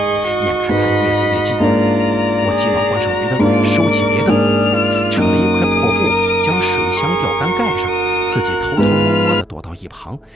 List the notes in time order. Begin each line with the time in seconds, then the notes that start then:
Already playing: G#2 G#3 D#4 G#4 B4 D#5 C#6
0.24 F#4
0.69 G#2 G#3 D#4 B4 D#5 B5
1.60 G#2 A#3 D4 F4 A#4 D5 A#5
2.50 G#4
2.97 F#4
3.39 G#2 A#3 D4 F4 A#4 D5 D6
3.86 A#4
4.28 G#2 A#3 D4 G#4 A#4 D5 F6
4.74 F4
5.17 F#2 A#3 D#4 F#4 A#4 D#6
5.63 G#4
6.08 A#4
6.53 F#4
6.97 G#4 C#6
7.42 F#4
7.88 A#4 D#6
8.33 F#6
8.78 G#2 G#3 B3 F4 B4 F6